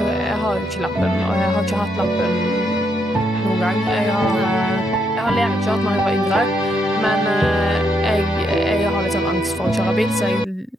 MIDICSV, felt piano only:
0, 0, Header, 1, 2, 480
1, 0, Start_track
1, 0, Key_signature, 2, "major"
1, 0, Tempo, 722892
1, 639, Time_signature, 6, 3, 24, 8
1, 2569, Tempo, 711744
1, 5449, Tempo, 755668
1, 6913, End_track
2, 0, Start_track
2, 0, Title_t, "Felt piano"
2, 0, Program_c, 0, 0
2, 0, Control_c, 0, 64, 127
2, 0, Note_on_c, 0, 40, 43
2, 0, Note_on_c, 0, 59, 33
2, 0, Note_on_c, 0, 67, 30
2, 0, Note_on_c, 0, 71, 56
2, 0, Note_on_c, 0, 74, 67
2, 0, Note_on_c, 0, 76, 39
2, 609, Note_off_c, 0, 59, 0
2, 610, Note_off_c, 0, 74, 0
2, 612, Note_off_c, 0, 67, 0
2, 615, Note_off_c, 0, 76, 0
2, 634, Note_on_c, 0, 76, 51
2, 643, Note_on_c, 0, 42, 46
2, 650, Control_c, 0, 64, 0
2, 654, Note_off_c, 0, 71, 0
2, 655, Note_off_c, 0, 40, 0
2, 769, Control_c, 0, 64, 127
2, 1324, Note_off_c, 0, 76, 0
2, 1333, Note_off_c, 0, 42, 0
2, 1341, Note_on_c, 0, 74, 68
2, 1349, Note_on_c, 0, 57, 40
2, 1351, Note_on_c, 0, 66, 42
2, 2061, Note_off_c, 0, 74, 0
2, 2064, Note_off_c, 0, 57, 0
2, 2066, Note_off_c, 0, 66, 0
2, 2091, Note_on_c, 0, 81, 68
2, 2092, Note_on_c, 0, 45, 54
2, 2107, Control_c, 0, 64, 0
2, 2205, Control_c, 0, 64, 127
2, 2542, Note_off_c, 0, 81, 0
2, 2570, Note_on_c, 0, 78, 70
2, 2785, Note_off_c, 0, 45, 0
2, 2791, Note_off_c, 0, 78, 0
2, 2804, Note_on_c, 0, 57, 42
2, 2805, Note_on_c, 0, 79, 63
2, 2809, Note_on_c, 0, 64, 44
2, 2813, Note_on_c, 0, 73, 47
2, 3259, Note_off_c, 0, 79, 0
2, 3286, Note_on_c, 0, 81, 77
2, 3498, Note_off_c, 0, 57, 0
2, 3500, Note_off_c, 0, 64, 0
2, 3503, Note_off_c, 0, 73, 0
2, 3509, Note_off_c, 0, 81, 0
2, 3516, Note_on_c, 0, 83, 80
2, 3530, Note_on_c, 0, 43, 47
2, 3539, Control_c, 0, 64, 0
2, 3634, Control_c, 0, 64, 127
2, 3972, Note_off_c, 0, 83, 0
2, 3995, Note_on_c, 0, 79, 74
2, 4222, Note_off_c, 0, 79, 0
2, 4224, Note_off_c, 0, 43, 0
2, 4235, Note_on_c, 0, 62, 48
2, 4240, Note_on_c, 0, 81, 81
2, 4243, Note_on_c, 0, 67, 48
2, 4243, Note_on_c, 0, 71, 55
2, 4693, Note_off_c, 0, 81, 0
2, 4718, Note_on_c, 0, 79, 73
2, 4931, Note_off_c, 0, 62, 0
2, 4935, Note_off_c, 0, 67, 0
2, 4935, Note_off_c, 0, 71, 0
2, 4943, Note_off_c, 0, 79, 0
2, 4960, Note_on_c, 0, 40, 60
2, 4965, Note_on_c, 0, 71, 76
2, 4974, Control_c, 0, 64, 0
2, 5070, Control_c, 0, 64, 127
2, 5661, Note_off_c, 0, 71, 0
2, 5663, Note_off_c, 0, 40, 0
2, 5680, Note_on_c, 0, 74, 70
2, 5688, Note_on_c, 0, 64, 40
2, 5691, Note_on_c, 0, 67, 41
2, 5693, Note_on_c, 0, 71, 44
2, 6376, Note_off_c, 0, 74, 0
2, 6380, Note_off_c, 0, 64, 0
2, 6381, Note_off_c, 0, 67, 0
2, 6382, Note_off_c, 0, 71, 0
2, 6404, Note_on_c, 0, 76, 50
2, 6413, Note_on_c, 0, 45, 42
2, 6415, Control_c, 0, 64, 0
2, 6508, Control_c, 0, 64, 127
2, 6913, Note_off_c, 0, 45, 0
2, 6913, Note_off_c, 0, 76, 0
2, 6913, End_track
0, 0, End_of_file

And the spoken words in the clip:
jeg har jo ikke lappen, og jeg har ikke hatt lappen noen gang. Jeg har, uh, jeg har lærekjørt når jeg var yngre, men uh, jeg, jeg har litt sånn angst for å kjøre bil, så jeg,